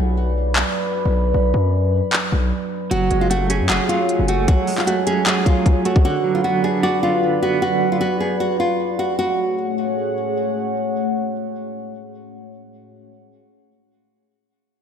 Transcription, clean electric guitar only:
2.91 3.88 F#3 medium
3.11 3.30 G#3 medium
3.30 4.27 A3 medium
3.50 4.48 C#4 medium
3.70 4.68 G#4 loud
3.89 4.47 F#3 medium
4.29 4.86 A3 medium
4.48 5.44 F#3 loud
4.68 5.66 G#3 medium
4.87 5.84 A3 medium
5.07 6.05 C#4 medium
5.27 6.05 G#4 loud
5.45 6.05 F#3 medium
5.85 6.05 A3 medium
6.05 7.02 D3 loud
6.24 7.22 F#3 medium
6.44 7.41 B3 medium
6.64 7.62 D4 medium
6.83 7.81 D5 loud
7.03 8.01 D3 medium
7.43 8.40 B3 medium

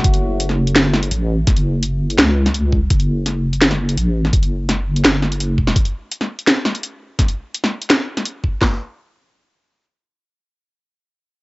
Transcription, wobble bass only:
0.04 1.10 F#1 loud
1.11 1.46 A1 loud
1.47 2.17 F#1 medium
2.18 2.89 C#2 medium
2.90 3.96 F#1 medium
3.97 4.31 A1 loud
4.33 5.03 F#1 medium
5.04 5.54 F#1 loud
5.54 5.74 F1 loud

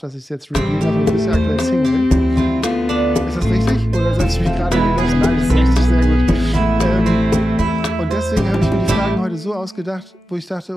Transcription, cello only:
0.54 0.82 G3 medium
0.81 1.60 A3 loud
1.59 2.63 C4 loud
2.64 3.38 B3 medium
3.44 3.91 A3 medium
4.73 4.97 G#3 medium
4.98 5.52 B3 loud
5.51 5.76 C4 loud
5.78 6.51 B3 loud
6.56 8.59 A3 loud
8.89 9.13 A3 medium

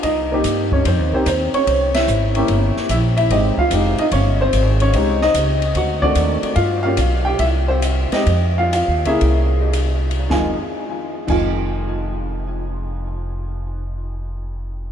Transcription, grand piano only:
0.03 0.32 D#4 medium
0.03 0.74 D#5 medium
0.32 0.83 A#3 medium
0.32 0.83 C4 medium
0.32 0.84 D#4 medium
0.32 0.84 G4 medium
0.73 0.86 C#4 medium
0.73 0.86 C#5 medium
0.86 1.12 C4 medium
0.86 1.13 C5 medium
1.13 1.25 A#3 medium
1.13 1.25 C4 medium
1.13 1.26 D#4 medium
1.13 1.26 G4 medium
1.13 1.19 C5 medium
1.27 1.53 C4 medium
1.27 1.52 C5 medium
1.54 1.93 C#4 medium
1.54 1.96 C#5 loud
1.95 2.35 E4 medium
1.95 2.72 E5 loud
2.35 2.87 A#3 medium
2.35 2.87 C#4 medium
2.35 2.88 E4 medium
2.35 2.88 G4 medium
2.90 2.98 E4 medium
2.90 2.96 E5 medium
3.17 3.30 E4 medium
3.17 3.31 E5 loud
3.30 3.55 G#3 medium
3.30 3.55 C4 medium
3.30 3.56 D#4 medium
3.30 3.56 G4 medium
3.30 3.38 D#5 loud
3.59 3.97 F4 medium
3.59 3.96 F5 loud
3.72 3.96 G#3 medium
3.72 3.96 C4 medium
3.72 3.97 D#4 medium
3.72 3.97 G4 medium
3.99 4.05 D#4 medium
3.99 4.04 D#5 loud
4.12 4.38 C#4 medium
4.12 4.41 C#5 loud
4.41 4.79 C4 medium
4.41 4.82 C5 loud
4.82 5.19 C#4 medium
4.82 5.19 C#5 loud
4.94 5.19 G#3 medium
4.94 5.19 C4 medium
4.94 5.19 D#4 medium
4.94 5.20 G4 medium
5.22 5.60 D#4 medium
5.22 5.60 D#5 loud
5.77 6.03 F#4 medium
5.77 6.40 F#5 medium
6.02 6.55 D#3 medium
6.02 6.54 A3 medium
6.02 6.54 C4 medium
6.02 6.54 D4 medium
6.02 6.55 F#4 medium
6.02 6.53 D5 loud
6.56 6.83 F4 medium
6.56 6.81 F5 loud
6.83 6.97 A#3 medium
6.83 6.97 C#4 medium
6.83 7.23 F4 medium
6.83 6.98 G4 medium
6.83 7.26 F5 loud
7.25 7.39 G4 medium
7.25 7.40 G5 medium
7.39 7.48 E4 medium
7.39 7.46 E5 loud
7.68 8.10 C4 medium
7.68 8.14 C5 loud
8.12 8.26 G#3 medium
8.12 8.26 C4 medium
8.12 8.26 D#4 medium
8.12 8.27 G4 medium
8.12 8.60 D#5 medium
8.58 8.73 F4 medium
8.58 8.72 F5 medium
8.73 9.04 F4 medium
8.73 9.07 F5 medium
9.06 9.71 A#3 medium
9.06 9.71 C#4 medium
9.06 9.72 E4 medium
9.06 9.72 G#4 medium
9.06 10.08 E5 medium
10.29 10.54 F2 medium
10.29 10.54 D#3 medium
10.29 10.55 G#3 medium
10.29 10.55 F4 medium
10.29 10.53 G#5 medium
11.27 14.91 F2 medium
11.27 14.91 D#3 medium
11.27 14.91 G#3 medium
11.27 14.91 F4 medium
11.27 14.91 G#5 medium

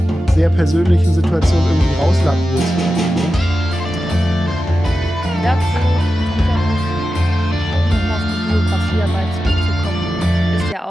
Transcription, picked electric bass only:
1.43 1.78 C3 medium
1.81 2.53 C3 medium
2.58 3.30 F2 medium
3.34 3.69 D2 medium
3.91 4.11 A1 medium
4.11 4.46 F2 medium
4.48 4.84 D2 medium
4.86 5.04 C2 medium
5.25 5.42 F2 medium
5.63 5.98 D2 medium
6.20 6.38 D2 medium
6.39 6.75 D2 loud
6.97 7.14 D3 medium
7.16 7.33 D3 medium
7.54 7.72 D2 medium
7.92 8.28 D2 medium
9.07 9.42 D3 medium
9.45 9.81 D2 medium
10.01 10.22 A1 medium
10.22 10.57 F2 medium
10.59 10.72 D2 medium

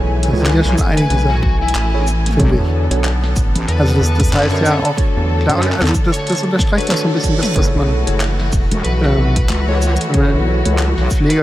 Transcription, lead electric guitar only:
0.97 1.21 B4 medium
1.29 1.38 F#4 medium
1.42 1.55 F#4 medium
1.62 2.07 E4 medium
3.68 4.48 B4 medium
4.51 4.60 C#5 medium
4.64 4.77 C#5 medium
6.13 6.37 C#5 medium
6.78 7.02 B4 medium
7.42 7.63 B4 medium
8.84 9.64 B4 medium
9.69 9.77 C#5 medium
9.81 9.93 C#5 medium
11.30 11.41 B4 medium

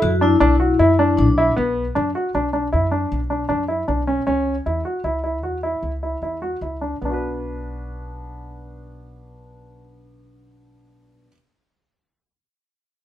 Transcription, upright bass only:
0.02 0.34 F#2 loud
0.41 0.72 B1 medium
0.79 1.20 F#2 medium
1.18 1.50 B1 medium
1.58 1.89 B1 medium
1.96 2.11 F#2 medium
2.34 2.75 B1 medium
2.73 3.04 F#2 medium
3.12 3.43 B1 medium
3.50 3.81 F#2 medium
3.88 4.20 B1 medium
4.27 4.59 C#2 medium
4.66 4.82 E2 medium
5.04 5.44 C#2 medium
5.44 5.75 E2 medium
5.83 6.15 C#2 medium
6.22 6.54 E2 medium
6.61 6.94 C#2 medium
7.02 11.27 B1 medium

